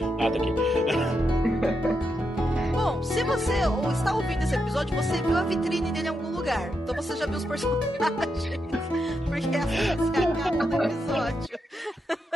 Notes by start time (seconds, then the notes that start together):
Already playing: A2
0.00 A1 A3 C#4 E4 G#4
0.19 E2 E3 A3 C#4 E4 A4
0.37 B1 A3 C#4 E4 A4
0.56 C#2 G#2 B4, muted nylon-string guitar stroke
0.73 D#2 F#2 A3 C#4 E4 A4
0.92 E1 E2 B2 E3 G#3 B3 E4 F#4
0.96 E3 G#3 B3 F#4
1.01 E3 G#3 B3 F#4
1.06 E3 G#3 B3 F#4
1.10 B2 E3 G#3 B3 F#4
1.19 E1
1.28 G#3 B3 F#4
1.46 E1 G#3
1.65 E2 F#4, muted nylon-string guitar stroke
1.83 E4
2.00 E2 E3 G#3 B3 F#4
2.10 B1
2.18 E1 G#3 B3 F#4
2.36 E1 E2 B2 E3 G#3 B3 F#4 G#4
2.46 E3 G#3 B3 F#4
2.50 E3 G#3 B3 F#4
2.55 B2 E3 G#3 B3 F#4
2.64 E1
2.73 G#3 B3 F#4 B4
2.92 E1
3.10 E2 F#4, muted nylon-string guitar stroke
3.28 A4
3.46 E2 E3 G#3 B3 F#4 B4
3.55 B1
3.64 A1 G#3 B3 F#4 A4
3.82 B1 B2 F#3 B3 D#4 E4 F#4
4.00 D#3 B3 D#4 F#4
4.09 B1
4.18 F#3 B3 D#4 F#4
4.36 B1 B3 D#4 F#4
4.55 B2 G#4, muted nylon-string guitar stroke
4.74 D#3
4.91 B2 C#3 F#4
5.00 F#2
5.09 B1 D#3 B3 D#4 E4 F#4
5.16 F#4
5.24 B2 E3 G#3 E4
5.28 E2 B3 F#4
5.45 G#3 B3 F#4
5.55 E2
5.63 E3 G#3 B3 F#4
5.82 E2 G#3 B3 F#4
6.00 E2, muted nylon-string guitar stroke
6.19 G#3
6.36 C#2 B4
6.54 D#2 G#3 B3 F#4
6.72 E2
6.91 E2
7.09 A4
7.27 E2 G#3 G4
7.45 G#4
7.63 B1 B4
7.81 E3 C#5
8.00 G#3 A4
8.18 E2 G#4
8.36 E2
8.72 E2 E3 F#4
8.90 E4
9.08 B1 D#4
9.26 E3 C#4
9.43 E3 C4
9.62 A1 A2 C#4
9.80 A1 D#4
9.98 E4
10.16 A1 E3 F4
10.34 E4
10.53 E2 D#4
10.71 A2 C#4
10.90 E3 B3
11.08 A1 A2 C#4
11.26 A1 B3